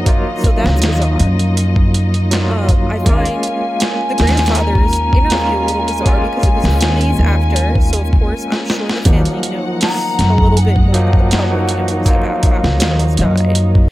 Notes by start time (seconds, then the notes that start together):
Already playing: F#2 D#3 F3 F#3 A#3 D#4 D#5
0.05 F#3 A#3 D#4 F4 F5, kick, closed hi-hat
0.44 kick, closed hi-hat
0.64 C#2, snare
0.82 D#2, snare, closed hi-hat
1.02 closed hi-hat
1.19 F#2, closed hi-hat
1.39 closed hi-hat
1.57 closed hi-hat
1.76 kick
1.94 closed hi-hat
2.14 closed hi-hat
2.31 F#3 A#3 D#4 F4, snare, closed hi-hat
2.69 kick, closed hi-hat
3.05 D#2 G#3 A#3 C#4 A#4 F5 G#5, kick, closed hi-hat
3.09 F4
3.25 closed hi-hat
3.43 closed hi-hat
3.80 G#5, snare, closed hi-hat
4.18 D#2, snare, closed hi-hat
4.27 snare, closed hi-hat
4.37 snare, closed hi-hat
4.46 snare, closed hi-hat
4.55 A#5, closed hi-hat
4.75 kick
4.93 closed hi-hat
5.13 kick
5.30 G#3 A#3 C#4 F4, snare, closed hi-hat
5.68 closed hi-hat
5.88 closed hi-hat
6.04 G#3 A#3 C#4 G#5, kick, closed hi-hat
6.08 F4
6.43 kick, closed hi-hat
6.64 C#2, snare
6.81 D#2, snare, closed hi-hat
7.01 closed hi-hat
7.19 D#2
7.56 closed hi-hat
7.75 kick
7.93 closed hi-hat
8.13 kick
8.52 snare
8.70 snare
8.89 snare
9.05 D#2 D#3 F3 F#3 A#3 D#4 F#5, kick, closed hi-hat
9.25 closed hi-hat
9.43 closed hi-hat
9.81 A#5, snare, closed hi-hat
10.19 F#2, snare, closed hi-hat
10.38 kick
10.57 F#5 G#5, closed hi-hat
10.76 kick
10.93 F3 F#3 A#3 D#4 F#5, closed hi-hat
11.13 kick
11.31 snare, closed hi-hat
11.51 F#3 A#3 D#4 F#4
11.69 closed hi-hat
11.88 closed hi-hat
12.05 F#3 A#3 D#4 F4 F5, kick, closed hi-hat
12.43 F5, kick, closed hi-hat
12.64 C#2, snare
12.80 D#2, snare, closed hi-hat
12.99 closed hi-hat
13.17 F#2 D#5, closed hi-hat
13.37 closed hi-hat
13.55 closed hi-hat
13.75 kick